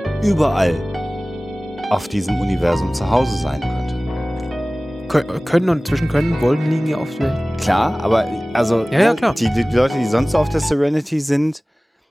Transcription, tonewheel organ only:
X:1
M:4/4
L:1/8
Q:"Swing 16ths" 1/4=67
K:Bphr
V:1 name="Tonewheel organ"
[G,A,CA]6 [D,_B,CE]2 | [B,,C,A,^D]8 | [D,F,^G,E]8 |]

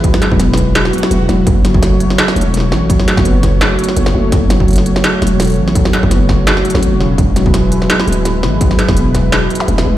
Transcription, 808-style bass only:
X:1
M:4/4
L:1/16
Q:"Swing 16ths" 1/4=168
K:F#m
V:1 name="808-style bass" clef=bass
G,,, z2 E,,,6- E,,, z2 E,,,2 E,,,2 | F,,,8 z2 E,,,4 A,,,2- | A,,, z2 F,,,6- F,,, z2 F,,,2 F,,,2 | F,,,8 z2 E,,,4 A,,,2- |
A,,, z2 F,,,6- F,,, z G,,,2 E,,,3 | E,,,8 z2 D,,,4 G,,,2- | G,,, z2 E,,,6- E,,, z2 E,,,2 E,,,2 |]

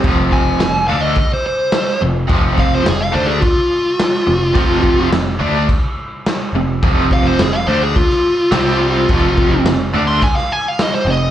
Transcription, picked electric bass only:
X:1
M:4/4
L:1/8
Q:1/4=106
K:F
V:1 name="Picked electric bass" clef=bass
F,,,2 F,,, D,, z3 F,,, | F,,,2 F,,, D,, z3 F,,, | F,,,2 F,,, D,, z3 F,,, | F,,,2 F,,, D,, z2 C,,2 |
F,,,2 F,,, D,, z3 F,,, |]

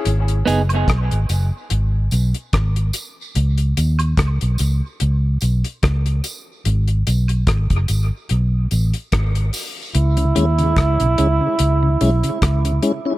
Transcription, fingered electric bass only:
X:1
M:4/4
L:1/16
Q:"Swing 16ths" 1/4=73
K:C#m
V:1 name="Fingered electric bass" clef=bass
G,,,2 F,,,2 B,,, G,,, F,,, z G,,,2 B,,, z G,,,2 z2 | C,,2 D,,2 C,, B,,, C,, z C,,2 B,,, z C,,2 z2 | G,,,2 B,,,2 G,,, F,,, G,,, z B,,,2 A,,, z G,,,2 z2 | C,,2 D,,2 C,, B,,, C,, z C,,2 B,,, z C,,2 z2 |]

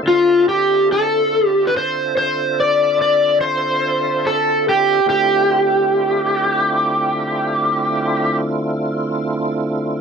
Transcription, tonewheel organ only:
X:1
M:12/8
L:1/8
Q:3/8=48
K:Ddor
V:1 name="Tonewheel organ"
[D,CFAe]12 | [D,A,CEF]12 |]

